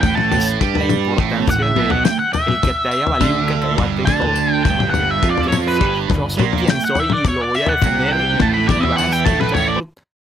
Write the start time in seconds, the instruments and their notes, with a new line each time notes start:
0.01 fingered electric bass A1, distorted electric guitar A2 A3, lead electric guitar G5, kick, floor tom, tambourine
0.15 lead electric guitar A5, mid tom
0.32 floor tom, tambourine
0.61 fingered electric bass G2, distorted electric guitar G3 G4, kick, tambourine
0.75 floor tom
0.89 mid tom, tambourine
1.18 fingered electric bass A1, distorted electric guitar A2 A3, kick
1.47 fingered electric bass A1, distorted electric guitar A2, lead electric guitar F#5, kick, floor tom, tambourine
1.62 lead electric guitar E5
1.76 fingered electric bass B1, distorted electric guitar B2 B3, mid tom
1.90 lead electric guitar F#5, floor tom
2.05 lead electric guitar G5, snare, tambourine
2.19 lead electric guitar F#5
2.33 lead electric guitar E5, floor tom, tambourine
2.48 mid tom
2.63 kick, floor tom, tambourine
2.91 tambourine
3.07 floor tom
3.20 fingered electric bass D2, distorted electric guitar D3 D4, kick, mid tom, tambourine
3.49 tambourine
3.78 fingered electric bass G1, distorted electric guitar G2 G3, kick, floor tom, tambourine
4.05 fingered electric bass D2, distorted electric guitar D3 D4, lead electric guitar A5, kick, mid tom, tambourine
4.22 floor tom
4.36 tambourine
4.52 lead electric guitar G5
4.63 fingered electric bass G1, distorted electric guitar G2 G3, lead electric guitar G5, kick, floor tom, tambourine
4.80 mid tom
4.90 lead electric guitar F#5, floor tom
4.95 tambourine
5.11 lead electric guitar E5
5.22 fingered electric bass F2, distorted electric guitar F3 F4, kick, tambourine
5.30 lead electric guitar D5
5.38 floor tom
5.48 lead electric guitar C#5
5.52 mid tom, tambourine
5.68 lead electric guitar B4
5.79 fingered electric bass G1, distorted electric guitar G2 G3, kick
6.08 fingered electric bass G1, distorted electric guitar G2, kick, floor tom, tambourine
6.37 fingered electric bass A#1, distorted electric guitar A#2 A#3, mid tom, tambourine
6.53 floor tom
6.68 lead electric guitar G5, snare, tambourine
6.85 lead electric guitar F#5
6.95 floor tom, tambourine
7.00 lead electric guitar E5
7.10 lead electric guitar D5, mid tom
7.25 lead electric guitar C#5, kick, floor tom, tambourine
7.41 lead electric guitar D5
7.54 lead electric guitar E5, tambourine
7.66 lead electric guitar F#5, floor tom
7.82 fingered electric bass C2, distorted electric guitar C3 C4, kick, mid tom, tambourine
8.13 lead electric guitar G5
8.40 fingered electric bass A1, distorted electric guitar A2 A3, lead electric guitar A5, kick, floor tom, tambourine
8.54 lead electric guitar B5
8.68 fingered electric bass E2, distorted electric guitar E3 E4, lead electric guitar D5, kick, mid tom, tambourine
8.81 lead electric guitar E5, floor tom
8.96 lead electric guitar F#5, tambourine
9.12 lead electric guitar G5
9.25 fingered electric bass A1, distorted electric guitar A2 A3, lead electric guitar A5, kick, floor tom, tambourine
9.40 lead electric guitar B4, mid tom
9.54 lead electric guitar C#5, floor tom, tambourine
9.68 lead electric guitar D5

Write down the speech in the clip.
es la importancia de el que te haya valido un cacahuate todo, ¿no? De que, que dices, yo soy quien soy y lo voy a defender y, y vas a luchar por